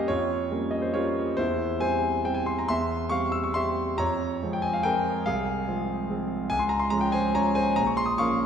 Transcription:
0.00 0.09 F2 medium
0.00 0.08 C#5 medium
0.00 0.10 G5 medium
0.08 0.50 F2 medium
0.08 0.69 F4 medium
0.08 0.72 C#5 medium
0.51 0.91 G3 soft
0.51 0.91 A#3 soft
0.51 0.91 C#4 soft
0.71 0.82 D#5 medium
0.82 0.93 C5 medium
0.94 1.34 G3 soft
0.94 1.34 A#3 soft
0.94 1.34 C#4 soft
0.94 1.35 F4 medium
0.94 1.37 C#5 medium
1.37 1.80 E2 medium
1.37 1.78 E4 medium
1.37 1.80 C5 medium
1.80 2.21 G3 soft
1.80 2.22 C4 medium
1.80 2.22 C5 medium
1.80 2.25 G#5 loud
2.25 2.65 G3 soft
2.25 2.65 C4 medium
2.25 2.36 G5 medium
2.34 2.46 G#5 medium
2.46 2.57 C6 medium
2.59 2.69 A#5 medium
2.68 3.10 E2 medium
2.68 3.09 E5 medium
2.68 3.11 C6 loud
3.09 3.51 G3 medium
3.09 3.51 C4 medium
3.09 3.32 F5 medium
3.09 3.32 C#6 loud
3.32 3.43 E6 medium
3.44 3.55 C#6 medium
3.54 3.95 G3 soft
3.54 3.95 C4 soft
3.54 3.96 E5 medium
3.54 3.98 C6 loud
3.98 4.40 F2 medium
3.98 4.49 C#5 medium
3.98 4.52 A#5 loud
4.43 4.81 F3 soft
4.43 4.81 G#3 medium
4.43 4.81 C4 medium
4.53 4.63 G5 medium
4.62 4.73 G#5 medium
4.73 4.84 F5 medium
4.83 5.23 F3 soft
4.83 5.23 G#3 soft
4.83 5.23 C4 medium
4.83 5.24 A#4 medium
4.83 5.26 G5 loud
5.26 5.67 C2 medium
5.26 6.07 G#4 medium
5.26 6.10 F5 medium
5.67 6.06 F3 soft
5.67 6.06 G#3 soft
5.67 6.06 C4 medium
6.09 6.47 F3 soft
6.09 6.48 G#3 soft
6.09 6.48 C4 medium
6.50 6.92 C#2 medium
6.50 6.61 G#5 loud
6.59 6.71 C6 medium
6.69 6.81 A#5 medium
6.79 6.92 C6 medium
6.90 7.31 F3 medium
6.90 7.31 G#3 soft
6.90 7.32 C#4 medium
6.90 7.03 A#5 loud
7.01 7.13 G5 medium
7.12 7.34 C5 medium
7.12 7.35 G#5 loud
7.35 7.73 F3 soft
7.35 7.73 G#3 soft
7.35 7.73 C#4 soft
7.35 7.55 C#5 medium
7.35 7.56 A#5 loud
7.55 7.75 C5 medium
7.55 7.76 G#5 loud
7.76 8.18 A#1 medium
7.76 7.87 A#5 loud
7.86 7.97 C#6 medium
7.97 8.08 C6 loud
8.06 8.18 D#6 medium
8.18 8.45 F3 soft
8.18 8.45 A#3 soft
8.18 8.45 C#4 medium
8.18 8.45 F5 medium
8.18 8.45 C#6 loud

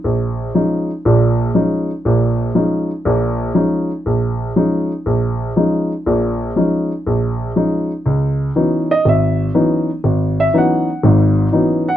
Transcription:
0.04 0.48 A#1 medium
0.55 0.90 F3 medium
0.55 0.90 G#3 soft
0.55 0.90 C#4 soft
0.55 0.90 D#4 medium
1.05 1.48 A#1 medium
1.05 1.49 A#2 medium
1.54 1.90 F3 soft
1.54 1.90 G#3 soft
1.54 1.90 C#4 soft
1.54 1.90 D#4 medium
2.05 2.49 A#1 medium
2.05 2.49 A#2 medium
2.55 2.90 F3 medium
2.55 2.90 G#3 soft
2.55 2.90 C#4 soft
2.55 2.90 D#4 medium
3.05 3.49 A#1 medium
3.05 3.49 A#2 medium
3.55 3.90 F3 medium
3.55 3.90 G#3 soft
3.55 3.90 C#4 soft
3.55 3.90 D#4 medium
4.06 4.49 A#1 medium
4.56 4.91 F3 soft
4.56 4.91 G#3 soft
4.56 4.91 C#4 soft
4.56 4.91 D#4 medium
5.06 5.49 A#1 medium
5.56 5.91 F3 medium
5.56 5.91 G#3 soft
5.56 5.91 C#4 soft
5.56 5.91 D#4 medium
6.06 6.49 A#1 medium
6.06 6.49 A#2 medium
6.56 6.91 F3 medium
6.56 6.91 G#3 soft
6.56 6.91 C#4 soft
6.56 6.91 D#4 medium
7.07 7.49 A#1 medium
7.56 7.90 F3 soft
7.56 7.90 G#3 soft
7.56 7.91 C#4 soft
7.56 7.91 D#4 medium
8.06 8.48 C#2 medium
8.56 8.90 E3 medium
8.56 8.90 F#3 soft
8.56 8.90 B3 soft
8.56 8.90 C#4 soft
8.56 8.90 D#4 medium
8.91 9.05 D#5 medium
9.05 9.48 G#1 medium
9.05 9.53 E5 medium
9.54 9.89 E3 medium
9.54 9.89 F#3 soft
9.54 9.89 B3 soft
9.54 9.89 C#4 soft
9.54 9.89 D#4 medium
10.04 10.47 G#1 medium
10.40 10.54 E5 medium
10.54 10.88 E3 medium
10.54 10.88 F#3 soft
10.54 10.88 B3 soft
10.54 10.89 C#4 soft
10.54 10.89 D#4 medium
10.58 11.02 F#5 medium
11.03 11.46 G#1 medium
11.03 11.46 G#2 medium
11.52 11.87 E3 medium
11.52 11.87 F#3 medium
11.52 11.87 B3 soft
11.52 11.87 C#4 soft
11.52 11.87 D#4 medium
11.88 11.97 F#5 medium

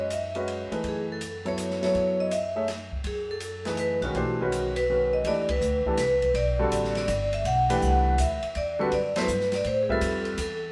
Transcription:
0.00 0.67 F#2 medium
0.00 0.10 D#5 medium
0.10 0.46 E5 medium
0.10 hi-hat pedal soft
0.10 ride medium
0.35 0.69 G#3 medium
0.35 0.70 C#4 medium
0.35 0.70 F#4 medium
0.35 0.70 B4 medium
0.35 0.70 D#5 medium
0.35 ride soft
0.48 ride medium
0.71 1.18 E3 soft
0.71 1.18 A3 soft
0.71 1.19 D#4 soft
0.71 1.19 G#4 soft
0.71 1.19 B4 medium
0.71 muted upright bass stroke soft
0.71 ride soft
0.83 1.90 F#2 medium
0.83 ride soft
0.89 0.99 G#4 medium
1.12 1.45 A4 medium
1.21 hi-hat pedal medium
1.21 ride medium
1.45 1.80 F#3 soft
1.45 1.80 B3 medium
1.45 1.80 E4 soft
1.45 1.80 A4 medium
1.45 1.80 C#5 medium
1.45 1.83 C#5 medium
1.45 ride soft
1.58 hi-hat pedal medium
1.58 ride medium
1.70 snare soft
1.82 2.29 F#3 medium
1.82 2.29 B3 soft
1.82 2.29 E4 medium
1.82 2.29 A4 soft
1.82 2.29 C#5 medium
1.82 2.21 C#5 medium
1.82 snare soft
1.82 ride soft
1.94 3.01 F#2 medium
1.94 ride soft
2.20 2.32 D#5 medium
2.31 2.66 E5 medium
2.31 hi-hat pedal medium
2.31 ride medium
2.56 2.67 A3 medium
2.56 2.67 D#4 soft
2.56 2.67 G#4 soft
2.56 2.67 C#5 soft
2.56 2.67 E5 medium
2.68 snare soft
2.68 ride medium
2.92 kick soft
3.04 3.98 F#2 medium
3.04 3.31 G#4 medium
3.04 ride medium
3.31 3.76 A4 medium
3.40 hi-hat pedal medium
3.40 ride medium
3.65 4.00 E3 medium
3.65 4.00 A3 soft
3.65 4.00 D#4 medium
3.65 4.01 G#4 medium
3.65 4.00 B4 medium
3.65 snare soft
3.65 ride soft
3.77 3.90 B4 medium
3.77 hi-hat pedal soft
3.77 ride medium
4.01 4.13 A#1 medium
4.01 4.14 D#3 medium
4.01 4.14 G#3 soft
4.01 4.14 C#4 medium
4.01 4.84 F#4 medium
4.01 4.14 F#4 medium
4.01 4.15 B4 medium
4.01 ride soft
4.14 5.21 B1 medium
4.14 4.37 E3 medium
4.14 4.38 A3 medium
4.14 4.37 D4 medium
4.14 4.38 G4 medium
4.14 4.38 C5 medium
4.14 ride soft
4.41 4.72 D#3 medium
4.41 4.72 G#3 medium
4.41 4.72 C#4 medium
4.41 4.72 F#4 medium
4.41 4.73 B4 medium
4.52 hi-hat pedal medium
4.52 ride medium
4.76 5.14 B4 medium
4.76 ride medium
4.89 5.26 D#3 soft
4.89 5.26 G#3 soft
4.89 5.26 C#4 soft
4.89 5.26 F#4 soft
4.89 5.25 B4 medium
5.13 5.26 D#5 medium
5.24 5.60 E2 medium
5.24 5.48 E3 medium
5.24 5.48 A3 medium
5.24 5.48 D4 soft
5.24 5.48 G4 soft
5.24 5.48 B4 medium
5.24 5.51 D5 medium
5.24 ride medium
5.49 5.98 B4 medium
5.49 kick medium
5.49 ride medium
5.61 5.84 D2 medium
5.61 hi-hat pedal medium
5.85 5.97 E3 medium
5.85 5.98 A3 medium
5.85 5.98 D4 medium
5.85 5.98 G4 medium
5.85 5.98 A4 medium
5.85 muted upright bass stroke soft
5.85 kick soft
5.97 6.33 C2 medium
5.97 6.33 B4 medium
5.97 snare soft
5.97 hi-hat pedal soft
5.97 ride medium
6.22 kick medium
6.22 ride soft
6.34 6.70 B1 medium
6.34 6.96 D5 medium
6.34 ride medium
6.59 7.06 D3 medium
6.59 7.06 G3 medium
6.59 7.06 C4 medium
6.59 7.06 F#4 medium
6.59 7.06 A4 medium
6.70 7.07 A1 medium
6.70 hi-hat pedal medium
6.70 ride medium
6.84 snare soft
6.95 7.34 D5 medium
6.95 snare soft
6.95 ride soft
7.08 7.44 G1 loud
7.08 hi-hat pedal medium
7.08 ride medium
7.33 7.45 E5 medium
7.33 ride soft
7.44 7.80 B1 medium
7.44 7.71 F#5 loud
7.44 ride medium
7.70 8.16 E3 medium
7.70 8.16 A3 medium
7.70 8.16 D4 medium
7.70 8.16 G4 medium
7.70 8.16 B4 medium
7.70 7.83 G5 loud
7.70 ride medium
7.81 8.17 C2 medium
7.81 8.20 F#5 medium
7.81 hi-hat pedal medium
8.18 8.41 D2 medium
8.18 8.57 E5 loud
8.18 hi-hat pedal medium
8.18 ride medium
8.43 muted upright bass stroke soft
8.43 ride soft
8.55 8.91 E2 medium
8.55 8.79 D5 medium
8.55 ride medium
8.79 8.90 D3 medium
8.79 8.91 G3 medium
8.79 8.91 C4 medium
8.79 8.91 F#4 medium
8.79 8.91 A4 medium
8.79 8.93 B4 medium
8.92 9.27 F#2 medium
8.92 9.15 D5 medium
8.92 ride medium
9.16 9.27 F#3 medium
9.16 9.27 B3 medium
9.16 9.27 E4 medium
9.16 9.28 A4 medium
9.16 9.55 B4 medium
9.16 9.27 C5 medium
9.16 snare medium
9.16 ride medium
9.28 9.63 G2 medium
9.28 hi-hat pedal medium
9.40 snare soft
9.52 9.67 D5 medium
9.52 snare soft
9.52 ride soft
9.64 10.00 A2 medium
9.64 9.81 C5 medium
9.64 ride medium
9.83 9.90 G#4 medium
9.89 10.36 G3 medium
9.89 10.36 C4 medium
9.89 10.36 F4 medium
9.89 10.36 A4 medium
9.89 10.36 B4 medium
9.89 10.36 E5 medium
9.89 kick soft
10.01 10.37 F2 medium
10.01 hi-hat pedal medium
10.01 ride medium
10.25 ride soft
10.37 10.72 E2 medium
10.37 10.72 A4 medium
10.37 hi-hat pedal medium
10.37 ride medium

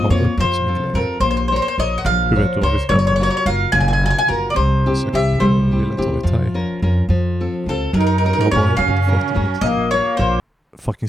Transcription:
0.00 0.11 A#3 medium
0.00 0.10 F4 medium
0.10 0.28 F2 medium
0.10 0.33 A#3 soft
0.10 0.32 C4 soft
0.10 0.33 F4 medium
0.10 0.36 C#5 medium
0.37 0.75 F2 loud
0.37 0.94 F3 medium
0.37 0.95 C5 medium
0.68 0.94 C4 soft
0.68 0.95 F4 soft
0.68 0.95 A4 soft
0.94 1.12 F2 medium
0.94 1.17 C4 soft
0.94 1.17 F4 soft
0.94 1.18 A4 soft
0.94 1.20 A#4 medium
1.20 1.58 A#1 medium
1.20 1.78 A#3 medium
1.20 1.29 C5 medium
1.31 1.36 C5 medium
1.37 1.45 C5 medium
1.48 1.77 A#4 soft
1.48 1.55 C5 medium
1.52 1.78 C5 soft
1.52 1.61 C5 medium
1.52 1.78 C#5 medium
1.62 1.67 C5 medium
1.68 1.75 C5 medium
1.78 1.96 A#1 medium
1.78 2.25 A#4 soft
1.78 2.25 C5 soft
1.78 2.25 C#5 soft
1.78 1.98 D#5 medium
1.98 2.05 F#5 medium
2.05 2.42 A#1 loud
2.05 2.61 F3 medium
2.05 2.65 F5 medium
2.36 2.60 A#4 soft
2.36 2.61 C5 soft
2.36 2.62 C#5 medium
2.61 2.80 C#2 medium
2.61 2.84 A#4 medium
2.61 2.84 C5 soft
2.61 2.88 C5 medium
2.61 2.85 C#5 medium
2.89 3.27 F#1 medium
2.89 3.45 F#3 medium
2.89 2.97 C#5 medium
2.99 3.06 C#5 medium
3.07 3.14 C#5 medium
3.16 3.45 F4 soft
3.16 3.22 C#5 medium
3.21 3.45 F#4 soft
3.21 3.46 A#4 medium
3.21 3.29 C#5 medium
3.30 3.36 C#5 medium
3.37 3.44 C#5 medium
3.46 3.64 F#1 medium
3.46 3.93 F4 soft
3.46 3.93 F#4 soft
3.46 3.93 A#4 soft
3.46 3.72 F5 loud
3.72 4.10 F#1 loud
3.72 4.30 C#3 medium
3.72 3.79 G#5 loud
3.80 3.87 G#5 medium
3.88 3.92 G#5 medium
3.93 4.03 G#5 medium
4.02 4.27 F4 soft
4.02 4.28 F#4 soft
4.02 4.28 A#4 soft
4.02 4.09 G#5 medium
4.11 4.17 G#5 medium
4.18 4.27 G#5 medium
4.28 4.48 F#1 medium
4.28 4.51 F4 medium
4.28 4.52 F#4 soft
4.28 4.50 A#4 medium
4.28 4.52 A#4 medium
4.50 4.56 D5 medium
4.54 4.94 C2 medium
4.54 5.12 C3 medium
4.54 5.16 C5 medium
4.86 5.11 C4 medium
4.86 5.12 E4 soft
4.86 5.13 G4 medium
5.13 5.31 C2 medium
5.13 5.59 C4 medium
5.13 5.60 E4 soft
5.13 5.60 G4 medium
5.13 5.43 E5 medium
5.40 5.79 C2 medium
5.40 5.97 G3 medium
5.40 7.35 C5 medium
5.71 5.96 C4 soft
5.71 5.97 E4 soft
5.71 5.97 G4 soft
5.97 6.16 D2 medium
5.97 6.19 C4 soft
5.97 6.20 E4 soft
5.97 6.20 G4 soft
6.23 6.62 F2 medium
6.23 6.80 F3 medium
6.54 6.82 C#4 soft
6.54 6.82 F4 soft
6.54 6.82 A#4 medium
6.82 7.00 F2 medium
6.82 7.05 C#4 soft
6.82 7.05 F4 soft
6.82 7.05 A#4 soft
7.09 7.46 F2 medium
7.09 7.66 F3 medium
7.40 7.67 C4 soft
7.40 7.68 F4 soft
7.40 7.68 A4 soft
7.66 7.84 C#2 medium
7.66 7.90 C4 soft
7.66 7.90 F4 soft
7.66 7.93 A4 medium
7.66 7.90 A4 medium
7.93 8.31 F#2 medium
7.93 8.50 F#3 medium
7.93 8.49 D#4 medium
7.93 7.99 A#4 medium
8.00 8.05 A#4 medium
8.07 8.16 A#4 medium
8.18 8.25 A#4 medium
8.24 8.51 C#4 soft
8.24 8.52 F#4 soft
8.24 8.52 A#4 medium
8.24 8.32 A#4 medium
8.33 8.39 A#4 medium
8.41 8.48 A#4 medium
8.51 8.70 F#2 medium
8.51 8.98 C#4 soft
8.51 9.67 C#4 loud
8.51 8.98 F#4 soft
8.51 8.98 A#4 medium
8.51 8.77 C#5 medium
8.77 9.16 F#2 loud
8.77 9.35 C#3 medium
8.77 9.64 F5 medium
9.07 9.33 C#4 soft
9.07 9.34 F#4 soft
9.07 9.34 A#4 soft
9.34 9.54 F#2 medium
9.34 9.57 C#4 medium
9.34 9.57 F#4 soft
9.34 9.57 A#4 medium
9.61 9.99 A#1 medium
9.61 10.17 A#3 medium
9.61 10.40 A#3 loud
9.61 9.90 D#5 loud
9.91 10.17 F4 soft
9.91 10.18 A#4 soft
9.91 10.17 C#5 medium
9.91 10.18 C#5 medium
10.17 10.37 A#1 loud
10.17 10.40 F4 soft
10.17 10.40 A#4 soft
10.17 10.40 C5 medium
10.17 10.40 C#5 soft

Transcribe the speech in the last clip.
har öppet så mycket längre. Hur vet du vad vi ska äta ens? Ja, men jag, jag sökte på Lilla Torg Thai. Det har bara öppet i 40 minuter till. Fucking